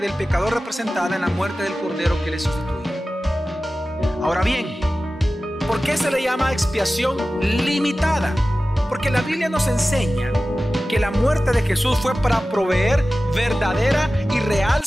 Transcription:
Already playing: G#3 A#3 C#4 F#4, riser
0.08 F#1, open hi-hat, tabla na
0.30 A#4, kick, tabla na
0.47 C#4, open hi-hat, tabla na
0.84 G#3 A#3 G#4, open hi-hat, tabla na
0.88 C#4 F#4
1.10 C#4, snare, tabla na
1.26 snare, open hi-hat, tabla na, tabla ge
1.49 A#4
1.66 C#4 A#4, open hi-hat, tabla na
1.89 snare, tabla na
2.05 D#2 F#3 D#4 A#5, kick, open hi-hat, crash, tabla na
2.45 A#1 A#4, kick, open hi-hat, tabla na
2.67 D#2 D#4, tabla na
2.85 C#5, snare, open hi-hat, tabla na
3.07 D#5
3.24 D#2 D#4 D#5, open hi-hat, tabla na
3.46 snare, tabla na
3.63 A#4, open hi-hat, tabla na
3.86 D#4
3.99 F#3 A#3
4.03 D#4 F#4, kick, open hi-hat, tabla na
4.25 D#2 D#5, tabla na
4.42 D#4, kick, open hi-hat, tabla na
4.82 D#2 A#4, open hi-hat, tabla na
5.04 D#4, tabla na
5.21 D#2 G#4, kick, open hi-hat, tabla na
5.43 D#5
5.61 A#1 D#4, snare, open hi-hat, tabla na
5.72 snare, open hi-hat
5.83 D#2, snare, open hi-hat, tabla na
5.91 snare, open hi-hat
6.00 A#4, snare, open hi-hat, tabla na
6.22 D#4, closed hi-hat
6.39 D#2, open hi-hat, tabla na
6.62 D#5, kick, tabla na
6.79 D#4 A#4, open hi-hat, tabla na
7.16 F#3 A#3 A#4, open hi-hat, tabla na
7.20 D#4 F#4
7.40 D#2 D#4, snare, tabla na
7.58 snare, open hi-hat, tabla na
7.81 D#5
7.98 D#2 D#4, open hi-hat, tabla na
8.20 snare, tabla na
8.37 G#1 B4, kick, open hi-hat, tabla na
8.60 D#4
8.76 G#2, kick, open hi-hat, tabla na
8.99 G#1 D#5, tabla na
9.16 D#4, snare, open hi-hat
9.56 G#1 B4 D#5, open hi-hat, tabla na
9.78 D#4, snare, tabla na
9.95 B4, open hi-hat, tabla na
10.18 D#5
10.32 G#3 B3 D#4 B4, kick, open hi-hat, tabla na
10.37 D#4 G#4
10.56 G#1, snare, tabla na
10.74 B4, snare, open hi-hat, tabla na
10.97 D#4, kick
11.13 G#1 A#4, open hi-hat, tabla na
11.36 D#5, tabla na
11.53 G#1 D#4, kick, open hi-hat, tabla na
11.92 G#2 B4, kick, open hi-hat, tabla na
12.15 G#1 D#4, closed hi-hat, tabla na
12.32 C#5, snare, open hi-hat
12.54 D#5, closed hi-hat
12.71 G#1 D#4 B4, open hi-hat, tabla na
12.94 kick, tabla na
13.11 B4, open hi-hat, tabla na
13.34 D#4
13.47 G#3 B3, open hi-hat, tabla na
13.52 D#4 G#4
13.73 G#1 D#5, snare, tabla na
13.90 D#4 C#5, snare, open hi-hat, tabla na
14.14 G#2
14.29 C#2 B4, open hi-hat, tabla na
14.52 F#1 D#4, snare, tabla na
14.69 E1 G#3 D#5 A#5, kick, open hi-hat, tabla na

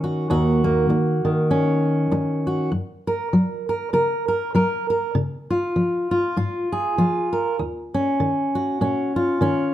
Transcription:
Already playing: D#3 A#3 C#4
0.04 F#4
0.30 D#2 F#4
0.64 A#3
0.89 muted steel-string acoustic guitar stroke
1.25 D#3
1.51 C#4
2.12 muted steel-string acoustic guitar stroke
2.47 F#4
2.72 F#2
3.07 A#4
3.33 F#3
3.69 A#4
3.93 C#3 A#4
4.28 A#4
4.55 F#3 A#4
4.90 A#4
5.15 C#3
5.50 F4
5.76 F3
6.11 F4
6.37 G#2 F4
6.72 G#4
6.98 F3 F4
7.33 A#4
7.59 D#2
7.94 C#4
8.20 D#3
8.55 F#4
8.81 A#2 C#4
9.16 F4
9.41 D#3 C#4

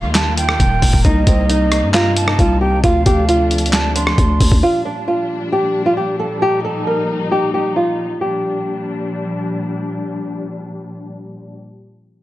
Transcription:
Already playing: D#3 G3 A#3 F4 F5
0.04 D#2
0.15 A5, snare, clap, closed hi-hat
0.38 G5, closed hi-hat
0.49 cross-stick
0.60 D#1, kick, closed hi-hat
0.82 D#1, kick, open hi-hat
0.93 D#1, kick
1.05 C2 C3 D#4 D#5, kick, closed hi-hat
1.27 C2 C4, kick, closed hi-hat
1.50 D#4, closed hi-hat
1.72 cross-stick, closed hi-hat
1.83 G2
1.94 F4 A#5, snare, clap, closed hi-hat
2.17 A5, closed hi-hat
2.27 D#4, cross-stick
2.39 C2 F4, kick, closed hi-hat
2.61 G4 G5
2.84 D2 F3 A3 D4 F4 F5, kick, closed hi-hat
3.06 D2 G4, kick, closed hi-hat
3.29 F4, closed hi-hat
3.51 closed hi-hat
3.58 closed hi-hat
3.66 closed hi-hat
3.73 A5, snare, clap, closed hi-hat
3.96 D4 C6, closed hi-hat
4.07 cross-stick
4.18 D2, kick, closed hi-hat
4.40 D2, kick, open hi-hat
4.52 D2, kick
4.63 A#2 F3 G3 D4 F4
4.85 D4
5.08 F4
5.52 G4
5.86 F4
5.97 G4
6.20 A4
6.42 D#4 G4
6.65 A4
6.87 A#4
7.32 G4
7.54 G4
7.76 F4
8.21 A#2 F3 G3 D4 G4

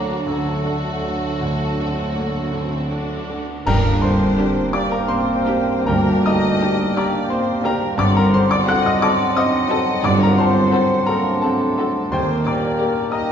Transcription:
Already playing: D2 D3 F#3 A3 A#3 D4 F#4 A#4 A#5
0.25 D2 D3 F#3 A3 D4 F#4 A4 A5
0.65 A3 D4 F#4
1.02 A3 D4 F#4
1.40 D2 D3 A3
1.79 A3 C4 D4 F#4
2.15 A3 A#3 D4 F#4
2.52 D2 D3 C4
2.90 A3 D4 F#4
3.30 A3 D4 F#4
3.66 G1 G2 G3 A#3 D4 A#4 G5 A#5, concert bass drum, crash
4.02 D3 C4 C5 C6
4.38 A#3 D4 G4
4.73 A#3 D4 G4 D5 D6
4.90 A#3 A#4 A#5
5.07 A#3 C4 C5 C6
5.47 A#3 D4 G4
5.86 D2 G2 A#3 D4 A#4 G5 A#5
6.25 D3 D#4 D#5 A#5 D#6
6.61 A#3 D4 G4
6.96 A#3 D4 G4 D5 A#5 D6
7.30 A#3 C4 C5 C6
7.63 A#3 D4 G4 A#4 A#5
7.67 A#4
7.97 G1 G2 F#3 C4 D4 C5 D5 F#5 D6
8.01 D5
8.14 A#3 A#4 A#5
8.19 A#4
8.32 D3 C4 C5 C6
8.48 D4 D5 D6
8.65 C4 F#4 A4 F#5 F#6
8.69 F#5
8.83 D#4 D#5 D#6
9.00 D4 F#4 A4 D5 A5 D6
9.04 D5
9.34 C4 D#4 D#5 D#6
9.70 C4 F#4 A4
10.03 G1 G2 D4 D5 D6
10.20 A#3 A#4 A#5
10.24 A#4
10.36 D3 C4 C5 C6
10.40 A5
10.72 C4 F#4 A4
11.06 A#3 D4 F#4 A4 A#4 A#5
11.42 A3 C4 A4 F#5 A5
11.78 C4 F#4 A4
12.12 D#2 G3 A#3 C4 G4 A#4 C5 G5 C6
12.45 A#2 D4 D5 A#5 D6
12.78 A#3 G4 A#4
13.10 D#4 G4 A#4 D#5 G5 A#5 D#6

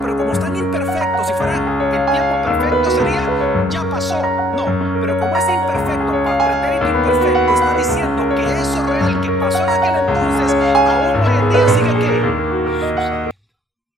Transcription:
Already playing: C#2 C#4
0.05 G#4
0.19 C#5
0.32 F#2
0.47 C#4
0.60 A#4
0.74 C#5
0.88 F#5
1.01 A#5
1.14 F#5
1.27 C#5
1.40 C#2
1.54 C#4
1.67 G#4
1.80 C#5
1.93 F5
2.07 G#5
2.21 F5
2.33 C#5
2.46 D#2
2.59 B3
2.72 B4
2.86 F#4
2.99 C#2
3.13 C#4
3.27 B4
3.40 C#5
3.54 F#2
3.69 C#4
3.82 A#4
3.95 C#5
4.10 F#5
4.23 A#5
4.38 F#5
4.53 C#5
4.67 F#2
4.80 C#4
4.94 A#4
5.08 C#5
5.22 F#5
5.35 A#5
5.48 F#5
5.62 C#5
5.74 C#2
5.86 C#4
6.00 G#4
6.13 C#5
6.26 F5
6.40 G#5
6.53 F5
6.67 C#5
6.81 D#2
6.94 B3
7.08 B4
7.21 F#4
7.35 F#5
7.48 B5
7.61 F#5
7.75 B4
7.88 C#2
8.03 C#4
8.17 A#4
8.30 C#5
8.44 C#2
8.58 C#4
8.73 G#4
8.87 C#5
9.00 F#2
9.15 C#4
9.28 A#4
9.42 C#5
9.54 F#5
9.68 A#5
9.82 F#5
9.96 C#5
10.08 C#2
10.21 C#4
10.34 G#4
10.48 C#5
10.61 F5
10.75 G#5
10.88 F5
11.01 C#5
11.14 G#1
11.26 B3
11.40 G#4
11.54 B4
11.67 A#1
11.81 A#3
11.95 G#4
12.09 A#4
12.23 D#2
12.38 A#3
12.51 F#4
12.66 A#4
12.81 D#5
12.97 F#5
13.11 D#5
13.25 A#4

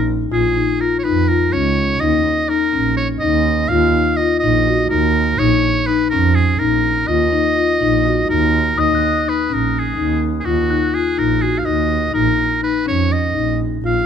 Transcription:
Already playing: A#1 D#4
0.31 A#1 F4 G#4
0.56 D#4
0.80 F4 A#4
0.99 C#5
1.03 F2 D#4 B4
1.28 F4 A#4
1.53 C#2 C#4 C#5
2.00 D#2 D#4 D#5
2.49 D#4 A#4
2.73 A#1 C#4
2.97 C#5
3.20 D#2 D#4 D#5
3.68 D#2 F4 F5
3.95 D#4
4.17 F4 D#5
4.39 D#5
4.43 A#1 D#4
4.67 F#4
4.90 D#2 D#4 A#4
5.39 A#1 D#4 C#5
5.86 D#4 B4
6.10 F2 C#4 A#4
6.35 G#4
6.59 A#1 D#4 A#4
7.07 D#2 F4 D#5
7.32 D#4
7.56 F4
7.82 A#1 D#4
8.05 F#4
8.29 D#2 D#4 A#4
8.78 D#2 D#4 D#5 D#6
8.95 F#6
9.26 D#4 B4
9.50 A#1 C#4 A#4
9.78 G#4
9.97 D#2 D#4
10.40 G#4
10.45 D#2 F4 F#4
10.70 D#4 F#6
10.94 F4 G#4
11.18 A#1 D#4 A#4
11.41 F#4 G#4
11.58 F5
11.65 D#2 D#4 D#5
12.14 A#1 D#4 A#4
12.62 D#4 B4
12.86 F2 C#4 C#5
13.12 D#5
13.34 A#1 D#4
13.83 A#1 F4 F5

